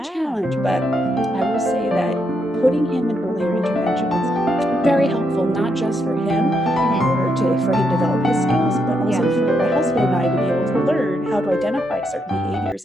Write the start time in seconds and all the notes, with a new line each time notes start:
0.43 C3 C5
0.57 G3
0.68 E4 D5
0.82 C4 E5
0.93 E4 F5
1.05 G3
1.17 A3 G5
1.29 C4
1.41 A4 F5
1.54 E4 E5
1.66 A4 C5
1.79 C4
1.91 F3 D5
2.06 A3
2.16 A4
2.29 D4
2.42 A4
2.54 A3
2.66 F3
2.78 D4
2.89 A4
3.02 D4
3.16 A4
3.28 A3
3.40 F#3 C5
3.52 A3
3.63 A4 D5
3.75 D4 E5
3.86 A4 F#5
3.99 A3
4.11 F3 A5
4.23 B3
4.36 G4 G5
4.47 D4 F5
4.58 G4 D5
4.72 B3
4.84 E3 E5
4.96 G3
5.08 G4
5.21 C4
5.32 G4
5.44 G3
5.57 E3
5.70 C4
5.81 G4
5.94 C4
6.07 G4
6.17 G3
6.30 E3 G5
6.41 G3
6.52 E4 G5
6.65 B3 A5
6.76 E4 B5
6.90 G3
7.00 C3 C6
7.13 G3
7.26 E4
7.39 C4
7.50 E4
7.63 G3
7.73 C3 A5
7.87 F#3
8.00 D4
8.13 A3
8.24 D4 F#5
8.37 F#3
8.49 B2 G5
8.62 G3
8.75 D4
8.87 B3
9.00 D4
9.12 G3
9.23 E3 B4
9.36 B3
9.48 G4 C5
9.59 E4 D5
9.72 G4 E5
9.86 B3
9.97 C3 F#5
10.12 G3
10.23 E4 E5
10.37 A3 D5
10.48 E4 C5
10.63 G3
10.75 D3 D4 F#4 A4
11.26 A4
11.52 C5
11.77 D5
11.91 E5
12.03 F#5
12.29 G2 G5
12.54 F#5
12.66 E5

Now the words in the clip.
a challenge but i will say that putting him in earlier intervention was very helpful not just for him in Mhm. order to for him develop his skills but also Yeah. for my husband and i to be able to learn how to identify certain behaviors